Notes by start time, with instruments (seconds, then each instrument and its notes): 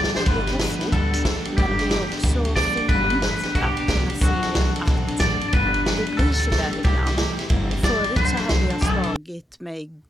Already playing: steel-string acoustic guitar G3 B3 D4 G4
0.04 snare
0.13 steel-string acoustic guitar G3 B3 D4 G4, clean electric guitar C5, muted upright bass stroke, snare
0.26 upright bass G1, steel-string acoustic guitar G2 D3 G3 B3 D4 G4, clean electric guitar B4, kick, snare, ride
0.47 steel-string acoustic guitar G3 B3 D4 G4, snare, ride
0.59 steel-string acoustic guitar G3 B3 D4 G4, snare, ride
0.80 steel-string acoustic guitar G3 B3 D4 G4, muted upright bass stroke, snare, ride
0.92 upright bass D2, steel-string acoustic guitar G2 D3 G3 B3 D4 G4, clean electric guitar A4, kick, ride
1.13 steel-string acoustic guitar G3 B3 D4 G4, ride
1.25 steel-string acoustic guitar G3 B3 D4 G4, kick, snare, ride
1.45 steel-string acoustic guitar G3 B3 D4 G4, muted upright bass stroke, ride
1.57 upright bass G1, steel-string acoustic guitar G2 D3 G3 B3 D4 G4, clean electric guitar G4, kick, ride
1.77 steel-string acoustic guitar G3 B3 D4 G4, snare, ride
1.89 steel-string acoustic guitar G3 B3 D4 G4, snare, ride
2.10 steel-string acoustic guitar G3 B3 D4 G4, muted upright bass stroke, snare, ride
2.23 upright bass D2, steel-string acoustic guitar G2 D3 G3 B3 D4 G4, kick, snare, ride
2.44 steel-string acoustic guitar G3 B3 D4 G4, ride
2.55 steel-string acoustic guitar G3 B3 D4 G4, clean electric guitar D5, kick, snare, ride
2.76 steel-string acoustic guitar G3 B3 D4 G4, muted upright bass stroke, ride
2.88 upright bass G1, steel-string acoustic guitar G2 D3 G3 B3 D4 G4, clean electric guitar B4, kick, ride
3.10 steel-string acoustic guitar G3 B3 D4 G4, ride
3.22 steel-string acoustic guitar G3 D4 G4, snare, ride
3.42 steel-string acoustic guitar G3 B3 D4 G4, muted upright bass stroke, snare, ride
3.55 upright bass B1, steel-string acoustic guitar G2 D3 G3 B3 D4 G4, clean electric guitar G4, kick, ride
3.75 steel-string acoustic guitar G3 B3 D4 G4, muted upright bass stroke, ride
3.88 upright bass C2, steel-string acoustic guitar G3 B3 D4 G4, kick, snare, ride
4.10 steel-string acoustic guitar G3 B3 D4 G4, ride
4.21 upright bass D2, steel-string acoustic guitar D3 F#3 C4 D4 A4, clean electric guitar F#4, kick, snare, ride
4.41 steel-string acoustic guitar C4 D4 A4, muted upright bass stroke, snare, ride
4.54 upright bass C2, steel-string acoustic guitar F#3 C4 D4 A4, snare, ride
4.74 steel-string acoustic guitar C4 D4 A4, ride
4.85 upright bass B1, steel-string acoustic guitar D3 F#3 C4 D4 A4, kick, snare, ride
5.07 steel-string acoustic guitar C4 D4 A4, muted upright bass stroke, ride
5.19 upright bass A1, steel-string acoustic guitar F#3 C4 D4 A4, clean electric guitar D5, kick, snare, ride
5.40 steel-string acoustic guitar C4 D4 A4, muted upright bass stroke, ride
5.48 clean electric guitar D5
5.53 upright bass G1, steel-string acoustic guitar G2 D3 G3 B3 D4 G4, clean electric guitar B4, kick, ride
5.73 steel-string acoustic guitar G3 B3 D4 G4, ride
5.85 steel-string acoustic guitar G3 B3 D4 G4, snare, ride
6.06 steel-string acoustic guitar G3 B3 D4 G4, muted upright bass stroke, ride
6.17 upright bass D2, steel-string acoustic guitar G2 D3 G3 B3 D4 G4, clean electric guitar A4, kick, ride
6.39 steel-string acoustic guitar G3 B3 D4 G4, ride
6.50 steel-string acoustic guitar G3 B3 D4 G4, kick, snare, ride
6.71 steel-string acoustic guitar G3 B3 D4 G4, muted upright bass stroke, ride
6.83 upright bass C2, steel-string acoustic guitar C3 G3 C4 E4 G4, clean electric guitar G4, kick, snare, ride
7.04 steel-string acoustic guitar C4 E4 G4, snare, ride
7.16 steel-string acoustic guitar G3 C4 E4 G4, snare, ride
7.37 steel-string acoustic guitar C4 E4 G4, muted upright bass stroke, snare, ride
7.49 upright bass G1, steel-string acoustic guitar C3 G3 C4 E4 G4, kick, ride
7.71 steel-string acoustic guitar C4 E4 G4, ride
7.83 steel-string acoustic guitar G3 C4 E4 G4, clean electric guitar D5, kick, snare, ride
8.04 steel-string acoustic guitar C4 E4 G4, muted upright bass stroke, ride
8.16 upright bass D2, steel-string acoustic guitar D3 F#3 C4 D4 A4, clean electric guitar C5, kick, snare, ride
8.37 steel-string acoustic guitar C4 D4 A4, snare, ride
8.49 upright bass C2, steel-string acoustic guitar F#3 C4 D4 A4, snare, ride
8.70 steel-string acoustic guitar C4 D4 A4, ride
8.81 upright bass B1, steel-string acoustic guitar D3 F#3 C4 D4 A4, clean electric guitar A4, kick, snare, ride
9.03 steel-string acoustic guitar C4 D4 A4, muted upright bass stroke, ride